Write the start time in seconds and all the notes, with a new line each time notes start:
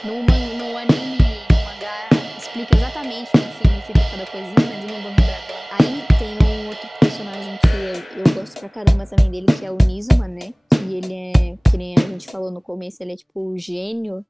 0.28 kick, crash
0.59 crash
0.89 snare, crash
1.19 kick, crash
1.50 kick, crash
1.81 crash
2.11 snare, crash
2.42 crash
2.72 kick, crash
3.04 crash
3.34 snare, crash
3.65 kick, crash
3.95 kick, crash
4.26 crash
4.57 snare, crash
4.88 crash
5.18 kick, crash
5.49 crash
5.80 snare, crash
6.10 kick, crash
6.40 kick, crash
6.72 crash
7.02 snare, crash
7.33 crash
7.63 kick, crash
7.94 closed hi-hat
8.25 snare, closed hi-hat
8.56 closed hi-hat
8.87 kick, closed hi-hat
9.18 kick, closed hi-hat
9.48 snare, closed hi-hat
9.80 kick, closed hi-hat
10.10 kick, closed hi-hat
10.41 closed hi-hat
10.72 snare, closed hi-hat
11.03 closed hi-hat
11.34 kick, closed hi-hat
11.65 kick, closed hi-hat
11.97 snare, closed hi-hat
12.28 closed hi-hat